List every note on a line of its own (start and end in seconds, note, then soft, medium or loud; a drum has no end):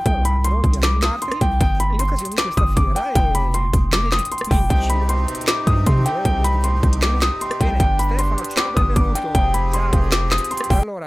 0.06 0.61 C2 loud
0.06 0.23 G5 medium
0.06 kick loud
0.06 closed hi-hat medium
0.25 0.42 B5 medium
0.25 closed hi-hat medium
0.44 0.81 C6 medium
0.44 closed hi-hat medium
0.64 1.10 C2 loud
0.64 kick medium
0.64 closed hi-hat soft
0.73 closed hi-hat medium
0.83 1.00 D6 medium
0.83 snare loud
0.83 clap medium
0.83 closed hi-hat medium
1.02 1.20 D#6 loud
1.02 snare loud
1.02 clap medium
1.02 closed hi-hat medium
1.22 1.39 C6 medium
1.22 closed hi-hat medium
1.32 cross-stick loud
1.32 closed hi-hat soft
1.41 1.60 C2 loud
1.41 1.59 G5 medium
1.41 kick loud
1.41 closed hi-hat medium
1.61 2.16 G1 loud
1.61 1.78 G5 medium
1.61 kick loud
1.61 closed hi-hat medium
1.80 1.97 B5 medium
1.80 closed hi-hat medium
1.99 2.36 C6 medium
1.99 closed hi-hat medium
2.19 closed hi-hat medium
2.25 closed hi-hat medium
2.32 closed hi-hat soft
2.38 2.55 D6 medium
2.38 snare loud
2.38 clap medium
2.38 closed hi-hat medium
2.57 2.76 G1 loud
2.57 2.75 D#6 medium
2.57 kick loud
2.57 closed hi-hat medium
2.77 2.95 G1 loud
2.77 2.94 D6 medium
2.77 kick loud
2.77 closed hi-hat medium
2.96 3.13 G5 medium
2.96 closed hi-hat medium
3.15 3.71 F1 loud
3.15 3.33 G5 loud
3.15 kick loud
3.15 closed hi-hat medium
3.35 3.52 B5 medium
3.35 closed hi-hat medium
3.54 3.91 C6 medium
3.54 closed hi-hat medium
3.73 4.20 F1 loud
3.73 kick medium
3.73 closed hi-hat medium
3.93 4.10 D6 medium
3.93 snare loud
3.93 clap medium
3.93 closed hi-hat medium
4.12 4.29 D#6 loud
4.12 snare loud
4.12 clap medium
4.12 closed hi-hat medium
4.19 closed hi-hat medium
4.25 closed hi-hat medium
4.32 4.49 C6 medium
4.32 closed hi-hat medium
4.38 cross-stick medium
4.38 closed hi-hat medium
4.45 closed hi-hat medium
4.51 4.70 F1 loud
4.51 4.68 G5 medium
4.51 kick loud
4.51 open hi-hat medium
4.70 5.26 C2 loud
4.70 7.77 C3 medium
4.70 7.77 C4 medium
4.70 7.77 D#4 medium
4.70 10.83 G4 medium
4.70 4.87 G5 loud
4.70 kick loud
4.70 closed hi-hat medium
4.90 5.07 B5 medium
4.90 closed hi-hat medium
5.09 5.45 C6 medium
5.09 closed hi-hat medium
5.28 closed hi-hat medium
5.35 closed hi-hat medium
5.41 closed hi-hat soft
5.47 5.65 D6 medium
5.47 snare loud
5.47 clap loud
5.47 closed hi-hat medium
5.67 5.86 G2 loud
5.67 5.84 D#6 medium
5.67 kick loud
5.67 closed hi-hat medium
5.86 6.05 C3 loud
5.86 6.04 C6 medium
5.86 kick medium
5.86 closed hi-hat medium
6.06 6.23 G5 medium
6.06 closed hi-hat medium
6.25 6.81 C2 loud
6.25 6.42 G5 medium
6.25 kick loud
6.25 closed hi-hat medium
6.44 6.62 B5 medium
6.44 closed hi-hat medium
6.64 7.00 C6 medium
6.64 closed hi-hat medium
6.83 7.30 C2 loud
6.83 kick medium
6.83 closed hi-hat soft
6.93 closed hi-hat medium
7.02 7.20 D6 medium
7.02 snare loud
7.02 clap medium
7.02 closed hi-hat medium
7.22 7.39 D#6 loud
7.22 snare medium
7.22 clap medium
7.22 closed hi-hat medium
7.41 7.59 C6 medium
7.41 closed hi-hat medium
7.51 cross-stick loud
7.51 closed hi-hat soft
7.61 7.79 C2 loud
7.61 7.78 G5 medium
7.61 kick loud
7.61 closed hi-hat medium
7.80 8.36 G1 loud
7.80 9.33 B3 medium
7.80 9.33 D4 medium
7.80 7.97 G5 medium
7.80 kick loud
7.80 closed hi-hat medium
7.99 8.17 B5 medium
7.99 closed hi-hat medium
8.19 8.55 C6 medium
8.19 closed hi-hat medium
8.38 closed hi-hat medium
8.44 closed hi-hat medium
8.51 closed hi-hat soft
8.57 8.75 D6 medium
8.57 snare loud
8.57 clap medium
8.57 closed hi-hat medium
8.77 8.95 G1 loud
8.77 8.94 D#6 loud
8.77 kick loud
8.77 closed hi-hat medium
8.96 9.15 G1 loud
8.96 9.13 D6 medium
8.96 kick medium
8.96 closed hi-hat medium
9.15 9.33 G5 medium
9.15 closed hi-hat medium
9.35 9.91 F1 loud
9.35 10.83 F3 medium
9.35 10.83 C4 medium
9.35 10.83 G#4 medium
9.35 9.52 G5 loud
9.35 kick loud
9.35 closed hi-hat medium
9.54 9.71 B5 medium
9.54 closed hi-hat medium
9.73 10.10 C6 medium
9.73 closed hi-hat medium
9.93 10.39 F1 loud
9.93 kick medium
9.93 closed hi-hat medium
10.12 10.29 D6 medium
10.12 snare loud
10.12 clap medium
10.12 closed hi-hat medium
10.31 10.49 D#6 loud
10.31 snare medium
10.31 clap medium
10.31 closed hi-hat medium
10.38 closed hi-hat medium
10.45 closed hi-hat medium
10.51 10.68 C6 medium
10.51 closed hi-hat medium
10.57 cross-stick medium
10.57 closed hi-hat medium
10.64 closed hi-hat medium
10.70 10.83 F1 loud
10.70 10.83 G5 medium
10.70 kick loud
10.70 open hi-hat medium